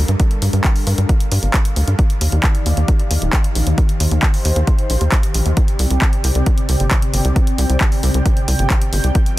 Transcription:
0.00 1.95 G3 medium
0.00 1.95 D4 medium
0.00 1.95 A4 medium
0.00 1.95 A#4 medium
0.00 5.53 F5 medium
0.08 0.15 G2 medium
0.08 closed hi-hat medium
0.20 kick loud
0.20 closed hi-hat medium
0.31 closed hi-hat medium
0.42 0.49 G2 medium
0.42 open hi-hat loud
0.53 0.60 G2 medium
0.53 closed hi-hat medium
0.64 kick loud
0.64 clap loud
0.64 closed hi-hat soft
0.76 open hi-hat medium
0.87 0.94 G2 loud
0.87 open hi-hat loud
0.98 1.05 G2 medium
0.98 closed hi-hat medium
1.09 kick loud
1.09 closed hi-hat medium
1.20 closed hi-hat medium
1.31 1.39 G2 loud
1.31 open hi-hat loud
1.43 1.50 G1 medium
1.43 closed hi-hat medium
1.54 kick loud
1.54 clap loud
1.54 closed hi-hat medium
1.65 closed hi-hat medium
1.76 1.83 D2 loud
1.76 open hi-hat loud
1.87 1.95 G2 medium
1.87 closed hi-hat medium
1.99 5.53 D#3 medium
1.99 5.53 D#4 medium
1.99 9.11 G4 medium
1.99 3.76 D5 medium
1.99 kick loud
1.99 closed hi-hat medium
2.10 closed hi-hat soft
2.21 2.28 D#2 medium
2.21 open hi-hat loud
2.32 2.39 D#2 medium
2.32 closed hi-hat medium
2.44 kick loud
2.44 clap loud
2.44 closed hi-hat soft
2.55 closed hi-hat soft
2.66 2.73 D#2 loud
2.66 open hi-hat loud
2.77 2.84 D#2 medium
2.77 closed hi-hat soft
2.88 kick loud
2.88 closed hi-hat medium
2.99 closed hi-hat soft
3.11 3.18 D#2 medium
3.11 open hi-hat loud
3.22 3.29 D#1 medium
3.22 closed hi-hat medium
3.33 kick loud
3.33 clap loud
3.33 closed hi-hat medium
3.44 closed hi-hat medium
3.55 3.62 A#1 medium
3.55 open hi-hat loud
3.67 3.74 D#2 medium
3.67 closed hi-hat medium
3.78 5.55 C5 medium
3.78 kick loud
3.78 closed hi-hat medium
3.89 closed hi-hat soft
4.00 4.07 D#2 loud
4.00 open hi-hat loud
4.11 4.18 D#2 medium
4.11 closed hi-hat soft
4.23 kick loud
4.23 clap loud
4.23 closed hi-hat soft
4.34 open hi-hat medium
4.45 4.52 D#2 loud
4.45 open hi-hat loud
4.56 4.63 D#2 medium
4.56 closed hi-hat soft
4.67 kick loud
4.67 closed hi-hat medium
4.79 closed hi-hat soft
4.90 4.97 A#1 medium
4.90 open hi-hat loud
5.01 5.08 D#2 medium
5.01 closed hi-hat soft
5.12 kick loud
5.12 clap loud
5.12 closed hi-hat medium
5.23 closed hi-hat medium
5.34 5.42 A#1 medium
5.34 open hi-hat loud
5.46 5.53 D#2 medium
5.46 closed hi-hat soft
5.57 9.12 C3 medium
5.57 9.12 C4 medium
5.57 9.12 D5 medium
5.57 9.38 G5 medium
5.57 kick loud
5.57 closed hi-hat medium
5.68 closed hi-hat soft
5.79 5.86 C2 loud
5.79 open hi-hat loud
5.91 5.98 C2 medium
5.91 closed hi-hat soft
6.02 kick loud
6.02 clap loud
6.02 closed hi-hat soft
6.13 closed hi-hat medium
6.24 6.31 C2 loud
6.24 open hi-hat loud
6.35 6.42 C2 medium
6.35 closed hi-hat soft
6.46 kick loud
6.46 closed hi-hat medium
6.58 closed hi-hat medium
6.69 6.76 C2 loud
6.69 open hi-hat medium
6.80 6.87 G1 medium
6.80 closed hi-hat soft
6.91 kick loud
6.91 clap loud
6.91 closed hi-hat medium
7.02 closed hi-hat medium
7.14 7.21 G1 medium
7.14 open hi-hat loud
7.25 7.32 C2 medium
7.25 closed hi-hat medium
7.36 kick loud
7.36 closed hi-hat medium
7.47 closed hi-hat medium
7.58 7.65 C2 medium
7.58 open hi-hat loud
7.70 7.77 C2 medium
7.70 closed hi-hat medium
7.81 kick loud
7.81 clap loud
7.81 closed hi-hat soft
7.92 open hi-hat medium
8.03 8.10 C2 loud
8.03 open hi-hat loud
8.14 8.21 C2 medium
8.14 closed hi-hat soft
8.26 kick loud
8.26 closed hi-hat medium
8.37 closed hi-hat medium
8.48 8.55 C2 medium
8.48 open hi-hat loud
8.59 8.66 G1 medium
8.59 closed hi-hat medium
8.70 kick loud
8.70 clap loud
8.70 closed hi-hat medium
8.82 closed hi-hat medium
8.93 9.00 G1 loud
8.93 open hi-hat loud
9.04 9.11 C2 medium
9.04 closed hi-hat medium
9.15 9.38 F3 medium
9.15 9.38 C4 medium
9.15 9.38 A4 medium
9.15 9.38 D#5 medium
9.15 kick loud
9.15 closed hi-hat medium
9.26 closed hi-hat medium

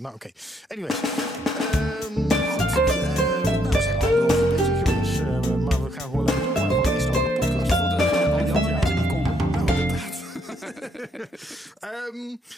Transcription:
0.90 snare medium
1.04 snare medium
1.18 snare medium
1.46 snare medium
1.60 snare medium
1.73 1.87 D2 medium
1.73 kick medium
1.73 closed hi-hat medium
2.02 muted fingered electric bass stroke soft
2.02 closed hi-hat soft
2.16 2.43 D2 medium
2.16 2.83 F3 medium
2.16 2.83 C4 medium
2.16 2.83 D4 medium
2.16 2.83 A4 medium
2.30 2.59 D5 medium
2.30 snare medium
2.30 closed hi-hat medium
2.45 muted fingered electric bass stroke soft
2.59 2.73 A1 medium
2.59 2.73 F5 medium
2.59 closed hi-hat medium
2.73 2.86 D2 medium
2.73 2.90 C5 medium
2.87 3.41 F3 medium
2.87 3.41 C4 medium
2.87 3.41 D4 medium
2.87 3.41 A4 medium
2.87 3.18 D5 loud
2.87 muted fingered electric bass stroke soft
2.87 kick medium
2.87 closed hi-hat medium
3.02 3.28 D2 medium
3.16 3.46 C5 medium
3.16 closed hi-hat medium
3.30 muted fingered electric bass stroke soft
3.44 3.70 A1 medium
3.44 3.73 F3 medium
3.44 3.73 C4 medium
3.44 3.73 D4 medium
3.44 3.73 A4 medium
3.44 3.54 E5 medium
3.44 closed hi-hat medium
3.72 4.11 G1 medium
3.72 4.03 D5 medium
3.72 kick medium
3.72 closed hi-hat medium
4.01 4.58 A#4 medium
4.01 kick medium
4.01 snare soft
4.01 closed hi-hat soft
4.15 4.82 F3 medium
4.15 4.82 A#3 medium
4.15 4.82 C4 medium
4.15 4.82 A#4 medium
4.15 muted fingered electric bass stroke soft
4.29 4.82 F1 medium
4.29 snare medium
4.29 closed hi-hat medium
4.58 4.84 G4 medium
4.58 closed hi-hat medium
4.86 5.12 G1 medium
4.86 5.40 F3 medium
4.86 5.40 A#3 medium
4.86 5.40 C4 medium
4.86 5.40 E4 medium
4.86 5.47 A4 medium
4.86 kick medium
4.86 snare soft
4.86 closed hi-hat medium
5.14 5.27 D2 medium
5.14 closed hi-hat soft
5.29 5.67 B1 medium
5.43 5.72 F3 medium
5.43 5.71 A#3 medium
5.43 5.72 C4 medium
5.43 5.72 A4 medium
5.43 closed hi-hat medium
5.71 5.84 C2 loud
5.71 kick medium
5.71 closed hi-hat medium
6.00 muted fingered electric bass stroke soft
6.00 closed hi-hat soft
6.14 6.39 C2 medium
6.14 6.80 E3 medium
6.14 6.81 A#3 medium
6.14 6.80 D4 medium
6.14 6.81 A4 medium
6.28 6.55 C5 medium
6.28 snare loud
6.28 closed hi-hat medium
6.43 muted fingered electric bass stroke soft
6.56 6.72 G2 loud
6.56 6.70 E5 medium
6.56 closed hi-hat medium
6.70 6.84 C2 medium
6.70 6.85 C5 medium
6.85 7.38 E3 medium
6.85 7.38 A#3 medium
6.85 7.38 D4 medium
6.85 7.38 A4 medium
6.85 7.14 D5 medium
6.85 muted fingered electric bass stroke soft
6.85 kick medium
6.85 closed hi-hat medium
6.99 7.25 C2 medium
7.13 7.40 C5 medium
7.13 closed hi-hat medium
7.28 muted fingered electric bass stroke soft
7.41 7.67 C2 medium
7.41 7.70 E3 medium
7.41 7.70 A#3 medium
7.41 7.70 D4 medium
7.41 7.70 A#4 medium
7.41 7.71 E5 medium
7.41 closed hi-hat medium
7.69 8.08 F2 medium
7.69 7.99 F5 medium
7.69 kick medium
7.69 closed hi-hat medium
7.99 8.55 D5 medium
7.99 snare medium
8.12 8.79 F3 medium
8.12 8.79 C4 medium
8.12 8.79 D4 medium
8.12 8.79 A4 medium
8.12 muted fingered electric bass stroke soft
8.12 snare soft
8.27 8.79 D2 medium
8.40 high tom medium
8.55 8.84 E5 medium
8.55 high tom medium
8.82 9.09 F2 medium
8.82 9.36 F3 medium
8.82 9.36 C4 medium
8.82 9.36 D4 medium
8.82 9.36 G4 medium
8.82 9.44 F5 medium
8.82 kick loud
8.82 mid tom medium
8.97 mid tom medium
9.12 9.24 C2 medium
9.25 9.64 D2 medium
9.25 floor tom medium
9.39 9.67 F3 medium
9.39 9.67 C4 medium
9.39 9.67 D4 medium
9.39 9.68 G4 medium
9.39 floor tom medium
9.54 floor tom medium
9.68 9.95 F1 medium
9.68 9.95 F3 medium
9.68 9.95 C4 medium
9.68 9.95 D4 medium
9.68 9.95 A4 medium
9.68 9.95 F5 medium
9.68 kick medium
9.68 crash medium

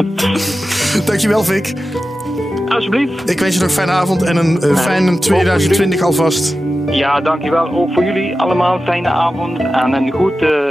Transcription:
0.00 0.19 E3 soft
0.00 0.22 G3 soft
0.00 0.22 B3 soft
0.22 1.92 G2 soft
0.22 0.78 B4 medium
0.51 1.08 B3 soft
0.80 1.36 D3 soft
0.80 1.36 D5 medium
1.09 1.65 B3 soft
1.37 1.96 D3 soft
1.37 1.93 C5 medium
1.66 1.95 B3 soft
1.94 3.58 B2 soft
1.94 2.36 B4 medium
2.25 2.80 D4 soft
2.38 2.51 A4 medium
2.51 3.08 B3 soft
2.51 3.58 G4 medium
2.81 3.34 D4 soft
3.09 3.63 B3 soft
3.35 3.62 D4 soft
3.62 5.23 D3 soft
3.62 4.15 A4 medium
3.89 4.41 D4 soft
4.16 4.69 F#3 soft
4.16 4.69 C5 medium
4.43 4.98 D4 soft
4.69 5.26 F#3 soft
4.69 5.23 B4 medium
4.99 5.27 D4 soft
5.26 6.84 F#2 medium
5.26 5.66 A4 medium
5.54 6.07 D4 medium
5.68 5.80 G4 medium
5.81 6.34 D3 soft
5.81 6.84 F#4 medium
6.09 6.61 D4 medium
6.35 6.89 D3 soft
6.62 6.89 D4 soft
6.88 8.47 C3 medium
6.88 7.40 D5 medium
7.16 7.70 D4 medium
7.43 7.97 C4 medium
7.43 7.96 F#5 medium
7.71 8.22 D4 medium
7.97 8.51 C4 medium
7.97 8.48 E5 medium
8.23 8.50 D4 medium
8.49 10.10 B2 medium
8.49 9.03 D5 medium
8.77 9.33 D4 medium
9.04 9.60 B3 medium
9.04 9.58 F#5 loud
9.34 9.87 D4 medium
9.60 10.13 B3 medium
9.60 10.11 E5 medium
9.88 10.14 D4 medium
10.14 10.50 C3 medium
10.14 10.50 A4 medium
10.41 10.50 E4 medium

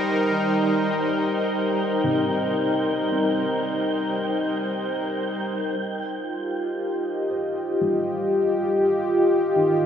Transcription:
0.00 0.47 G3 medium
0.00 5.78 G3 medium
0.00 8.05 D#4 medium
0.00 7.28 A#4 medium
0.00 8.31 C5 medium
0.00 5.81 G5 medium
0.30 2.21 D#3 medium
2.04 4.91 C3 medium
2.25 3.29 D#4 medium
3.11 5.96 C4 medium
6.15 9.86 F4 medium
6.37 9.86 G4 medium
6.89 9.86 D#5 medium
7.30 9.86 C5 soft
7.81 9.73 G3 medium
9.56 9.86 D#3 medium

